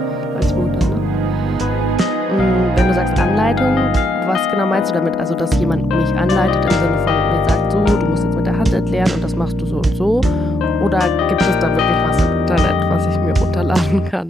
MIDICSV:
0, 0, Header, 1, 5, 480
1, 0, Start_track
1, 0, Tempo, 784314
1, 497, Time_signature, 6, 3, 24, 8
1, 8642, End_track
2, 0, Start_track
2, 0, Title_t, "Tine electric piano"
2, 0, Program_c, 0, 4
2, 0, Control_c, 0, 64, 127
2, 0, Note_on_c, 0, 50, 58
2, 0, Note_on_c, 0, 51, 50
2, 0, Note_on_c, 0, 58, 43
2, 0, Note_on_c, 0, 62, 53
2, 0, Note_on_c, 0, 70, 90
2, 0, Note_on_c, 0, 74, 89
2, 0, Note_on_c, 0, 75, 81
2, 113, Note_off_c, 0, 75, 0
2, 258, Note_off_c, 0, 51, 0
2, 258, Note_on_c, 0, 51, 48
2, 260, Note_off_c, 0, 58, 0
2, 260, Note_off_c, 0, 62, 0
2, 260, Note_on_c, 0, 58, 45
2, 260, Note_on_c, 0, 62, 51
2, 473, Note_off_c, 0, 51, 0
2, 475, Note_off_c, 0, 58, 0
2, 475, Note_off_c, 0, 62, 0
2, 500, Note_on_c, 0, 53, 50
2, 500, Note_on_c, 0, 56, 46
2, 503, Note_off_c, 0, 70, 0
2, 503, Control_c, 0, 64, 0
2, 503, Note_on_c, 0, 59, 47
2, 504, Note_off_c, 0, 50, 0
2, 504, Note_on_c, 0, 63, 57
2, 509, Note_off_c, 0, 74, 0
2, 629, Control_c, 0, 64, 127
2, 817, Note_off_c, 0, 53, 0
2, 818, Note_off_c, 0, 56, 0
2, 819, Note_off_c, 0, 59, 0
2, 820, Note_off_c, 0, 63, 0
2, 984, Note_on_c, 0, 71, 77
2, 1225, Note_on_c, 0, 75, 96
2, 1227, Note_off_c, 0, 71, 0
2, 1467, Note_on_c, 0, 77, 86
2, 1468, Note_off_c, 0, 75, 0
2, 1697, Note_on_c, 0, 53, 48
2, 1699, Note_on_c, 0, 56, 48
2, 1701, Note_on_c, 0, 59, 47
2, 1703, Note_on_c, 0, 63, 55
2, 1704, Note_on_c, 0, 79, 99
2, 1709, Note_off_c, 0, 77, 0
2, 1913, Note_off_c, 0, 53, 0
2, 1914, Note_off_c, 0, 56, 0
2, 1915, Note_off_c, 0, 59, 0
2, 1916, Note_off_c, 0, 63, 0
2, 1938, Note_on_c, 0, 53, 52
2, 1943, Note_on_c, 0, 56, 49
2, 1946, Note_on_c, 0, 59, 51
2, 1947, Note_off_c, 0, 79, 0
2, 1949, Note_on_c, 0, 63, 58
2, 1949, Note_on_c, 0, 80, 96
2, 2054, Note_off_c, 0, 80, 0
2, 2187, Note_on_c, 0, 77, 95
2, 2305, Note_off_c, 0, 77, 0
2, 2306, Note_on_c, 0, 75, 88
2, 2358, Note_off_c, 0, 75, 0
2, 2429, Note_on_c, 0, 77, 95
2, 2646, Note_off_c, 0, 77, 0
2, 2663, Note_on_c, 0, 75, 100
2, 2889, Note_off_c, 0, 53, 0
2, 2890, Note_off_c, 0, 59, 0
2, 2893, Note_off_c, 0, 56, 0
2, 2896, Note_off_c, 0, 63, 0
2, 2897, Note_on_c, 0, 53, 51
2, 2897, Note_on_c, 0, 59, 44
2, 2900, Note_on_c, 0, 56, 46
2, 2903, Note_on_c, 0, 63, 56
2, 2903, Note_on_c, 0, 71, 79
2, 2907, Note_off_c, 0, 75, 0
2, 3113, Note_off_c, 0, 53, 0
2, 3113, Note_off_c, 0, 59, 0
2, 3115, Note_off_c, 0, 56, 0
2, 3116, Note_off_c, 0, 63, 0
2, 3355, Note_off_c, 0, 71, 0
2, 3376, Note_on_c, 0, 51, 54
2, 3378, Note_on_c, 0, 58, 50
2, 3380, Note_on_c, 0, 62, 61
2, 3383, Control_c, 0, 64, 0
2, 3498, Control_c, 0, 64, 127
2, 3615, Note_on_c, 0, 72, 97
2, 3630, Note_on_c, 0, 63, 71
2, 3723, Note_off_c, 0, 72, 0
2, 3735, Note_off_c, 0, 63, 0
2, 3850, Note_on_c, 0, 74, 98
2, 3864, Note_on_c, 0, 65, 78
2, 3966, Note_on_c, 0, 75, 98
2, 3972, Note_off_c, 0, 65, 0
2, 3977, Note_off_c, 0, 74, 0
2, 3980, Note_on_c, 0, 67, 80
2, 4072, Note_off_c, 0, 51, 0
2, 4073, Note_off_c, 0, 58, 0
2, 4074, Note_off_c, 0, 62, 0
2, 4083, Note_off_c, 0, 75, 0
2, 4084, Note_on_c, 0, 77, 114
2, 4090, Note_off_c, 0, 67, 0
2, 4100, Note_on_c, 0, 70, 93
2, 4195, Note_off_c, 0, 77, 0
2, 4207, Note_off_c, 0, 70, 0
2, 4329, Note_on_c, 0, 75, 104
2, 4342, Note_on_c, 0, 67, 83
2, 4788, Note_off_c, 0, 75, 0
2, 4795, Note_off_c, 0, 67, 0
2, 4808, Note_on_c, 0, 70, 79
2, 4809, Note_on_c, 0, 55, 54
2, 4815, Note_on_c, 0, 56, 50
2, 4817, Note_on_c, 0, 60, 52
2, 4820, Note_on_c, 0, 62, 65
2, 4825, Control_c, 0, 64, 0
2, 4947, Control_c, 0, 64, 127
2, 5132, Note_off_c, 0, 55, 0
2, 5135, Note_off_c, 0, 56, 0
2, 5136, Note_off_c, 0, 60, 0
2, 5988, Note_off_c, 0, 70, 0
2, 5994, Note_off_c, 0, 62, 0
2, 6263, Control_c, 0, 64, 0
2, 6264, Note_on_c, 0, 53, 55
2, 6269, Note_on_c, 0, 55, 48
2, 6273, Note_on_c, 0, 62, 63
2, 6368, Control_c, 0, 64, 127
2, 6493, Note_on_c, 0, 72, 88
2, 6509, Note_on_c, 0, 63, 72
2, 6580, Note_off_c, 0, 53, 0
2, 6582, Note_off_c, 0, 55, 0
2, 6585, Note_off_c, 0, 62, 0
2, 6727, Note_off_c, 0, 63, 0
2, 6736, Note_on_c, 0, 74, 92
2, 6742, Note_off_c, 0, 72, 0
2, 6749, Note_on_c, 0, 65, 73
2, 6848, Note_on_c, 0, 75, 95
2, 6855, Note_off_c, 0, 65, 0
2, 6860, Note_off_c, 0, 74, 0
2, 6863, Note_on_c, 0, 67, 75
2, 6967, Note_on_c, 0, 79, 119
2, 6972, Note_off_c, 0, 67, 0
2, 6976, Note_off_c, 0, 75, 0
2, 6982, Note_on_c, 0, 70, 93
2, 7203, Note_off_c, 0, 70, 0
2, 7215, Note_on_c, 0, 75, 105
2, 7219, Note_off_c, 0, 79, 0
2, 7226, Note_on_c, 0, 67, 81
2, 7671, Note_off_c, 0, 75, 0
2, 7677, Note_off_c, 0, 67, 0
2, 7696, Note_on_c, 0, 75, 93
2, 7700, Note_on_c, 0, 51, 56
2, 7701, Note_on_c, 0, 55, 51
2, 7703, Note_on_c, 0, 57, 50
2, 7705, Control_c, 0, 64, 0
2, 7707, Note_on_c, 0, 67, 66
2, 7708, Note_on_c, 0, 50, 62
2, 7832, Control_c, 0, 64, 127
2, 8642, Note_off_c, 0, 50, 0
2, 8642, Note_off_c, 0, 51, 0
2, 8642, Note_off_c, 0, 55, 0
2, 8642, Note_off_c, 0, 57, 0
2, 8642, Note_off_c, 0, 67, 0
2, 8642, Note_off_c, 0, 75, 0
2, 8642, End_track
3, 0, Start_track
3, 0, Title_t, "Analog synth pad"
3, 0, Program_c, 1, 89
3, 0, Note_on_c, 1, 48, 80
3, 0, Note_on_c, 1, 58, 72
3, 0, Note_on_c, 1, 60, 73
3, 0, Note_on_c, 1, 70, 88
3, 469, Note_off_c, 1, 48, 0
3, 470, Note_off_c, 1, 58, 0
3, 470, Note_off_c, 1, 60, 0
3, 470, Note_off_c, 1, 70, 0
3, 503, Note_on_c, 1, 63, 78
3, 506, Note_on_c, 1, 53, 82
3, 506, Note_on_c, 1, 59, 76
3, 506, Note_on_c, 1, 68, 95
3, 3356, Note_off_c, 1, 63, 0
3, 3357, Note_off_c, 1, 53, 0
3, 3357, Note_off_c, 1, 59, 0
3, 3357, Note_off_c, 1, 68, 0
3, 8642, End_track
4, 0, Start_track
4, 0, Title_t, "Fingered electric bass"
4, 0, Program_c, 2, 33
4, 261, Note_on_c, 2, 30, 86
4, 475, Note_off_c, 2, 30, 0
4, 497, Note_on_c, 2, 31, 115
4, 952, Note_off_c, 2, 31, 0
4, 982, Note_on_c, 2, 32, 90
4, 1195, Note_off_c, 2, 32, 0
4, 1459, Note_on_c, 2, 35, 87
4, 1913, Note_off_c, 2, 35, 0
4, 1940, Note_on_c, 2, 31, 107
4, 2394, Note_off_c, 2, 31, 0
4, 3380, Note_on_c, 2, 36, 116
4, 4074, Note_off_c, 2, 36, 0
4, 4101, Note_on_c, 2, 31, 102
4, 4555, Note_off_c, 2, 31, 0
4, 4583, Note_on_c, 2, 33, 93
4, 4796, Note_off_c, 2, 33, 0
4, 4821, Note_on_c, 2, 34, 104
4, 6264, Note_off_c, 2, 34, 0
4, 6264, Note_on_c, 2, 39, 112
4, 6956, Note_off_c, 2, 39, 0
4, 6981, Note_on_c, 2, 34, 105
4, 7462, Note_off_c, 2, 34, 0
4, 7462, Note_on_c, 2, 40, 93
4, 7675, Note_off_c, 2, 40, 0
4, 7700, Note_on_c, 2, 41, 115
4, 8642, Note_off_c, 2, 41, 0
4, 8642, End_track
5, 0, Start_track
5, 0, Title_t, "Drums"
5, 257, Note_on_c, 9, 42, 73
5, 258, Note_on_c, 9, 36, 91
5, 318, Note_off_c, 9, 42, 0
5, 319, Note_off_c, 9, 36, 0
5, 495, Note_on_c, 9, 36, 89
5, 495, Note_on_c, 9, 42, 71
5, 556, Note_off_c, 9, 36, 0
5, 556, Note_off_c, 9, 42, 0
5, 977, Note_on_c, 9, 42, 75
5, 1038, Note_off_c, 9, 42, 0
5, 1215, Note_on_c, 9, 42, 62
5, 1220, Note_on_c, 9, 38, 99
5, 1276, Note_off_c, 9, 42, 0
5, 1282, Note_off_c, 9, 38, 0
5, 1697, Note_on_c, 9, 42, 70
5, 1699, Note_on_c, 9, 36, 96
5, 1759, Note_off_c, 9, 42, 0
5, 1760, Note_off_c, 9, 36, 0
5, 1935, Note_on_c, 9, 42, 67
5, 1936, Note_on_c, 9, 36, 91
5, 1997, Note_off_c, 9, 36, 0
5, 1997, Note_off_c, 9, 42, 0
5, 2412, Note_on_c, 9, 42, 79
5, 2416, Note_on_c, 9, 36, 104
5, 2474, Note_off_c, 9, 42, 0
5, 2477, Note_off_c, 9, 36, 0
5, 3377, Note_on_c, 9, 36, 101
5, 3377, Note_on_c, 9, 42, 73
5, 3438, Note_off_c, 9, 36, 0
5, 3438, Note_off_c, 9, 42, 0
5, 3854, Note_on_c, 9, 42, 81
5, 3915, Note_off_c, 9, 42, 0
5, 4101, Note_on_c, 9, 42, 65
5, 4107, Note_on_c, 9, 38, 105
5, 4162, Note_off_c, 9, 42, 0
5, 4168, Note_off_c, 9, 38, 0
5, 4582, Note_on_c, 9, 36, 103
5, 4584, Note_on_c, 9, 42, 81
5, 4643, Note_off_c, 9, 36, 0
5, 4645, Note_off_c, 9, 42, 0
5, 4819, Note_on_c, 9, 36, 102
5, 4820, Note_on_c, 9, 42, 77
5, 4880, Note_off_c, 9, 36, 0
5, 4881, Note_off_c, 9, 42, 0
5, 5296, Note_on_c, 9, 42, 80
5, 5300, Note_on_c, 9, 36, 102
5, 5358, Note_off_c, 9, 42, 0
5, 5361, Note_off_c, 9, 36, 0
5, 5542, Note_on_c, 9, 42, 69
5, 5547, Note_on_c, 9, 38, 105
5, 5603, Note_off_c, 9, 42, 0
5, 5608, Note_off_c, 9, 38, 0
5, 6020, Note_on_c, 9, 42, 73
5, 6022, Note_on_c, 9, 36, 94
5, 6081, Note_off_c, 9, 42, 0
5, 6083, Note_off_c, 9, 36, 0
5, 6259, Note_on_c, 9, 36, 98
5, 6260, Note_on_c, 9, 42, 74
5, 6321, Note_off_c, 9, 36, 0
5, 6321, Note_off_c, 9, 42, 0
5, 6735, Note_on_c, 9, 42, 81
5, 6797, Note_off_c, 9, 42, 0
5, 6976, Note_on_c, 9, 42, 71
5, 6981, Note_on_c, 9, 38, 102
5, 7037, Note_off_c, 9, 42, 0
5, 7042, Note_off_c, 9, 38, 0
5, 7457, Note_on_c, 9, 42, 82
5, 7459, Note_on_c, 9, 36, 108
5, 7518, Note_off_c, 9, 42, 0
5, 7520, Note_off_c, 9, 36, 0
5, 7697, Note_on_c, 9, 36, 100
5, 7700, Note_on_c, 9, 42, 79
5, 7758, Note_off_c, 9, 36, 0
5, 7762, Note_off_c, 9, 42, 0
5, 8173, Note_on_c, 9, 42, 83
5, 8176, Note_on_c, 9, 36, 111
5, 8234, Note_off_c, 9, 42, 0
5, 8237, Note_off_c, 9, 36, 0
5, 8417, Note_on_c, 9, 42, 69
5, 8422, Note_on_c, 9, 38, 106
5, 8478, Note_off_c, 9, 42, 0
5, 8484, Note_off_c, 9, 38, 0
5, 8642, End_track
0, 0, End_of_file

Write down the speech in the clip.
als Mutter. Ne? Mm, wenn du sagst Anleitung, was genau meinst du damit? Also, dass jemand mich anleitet im Sinne von mir sagt, so, du musst jetzt mit der Hand entleeren und das machst du so und so? Oder gibt es da wirklich was im Internet, was ich mir runterladen kann?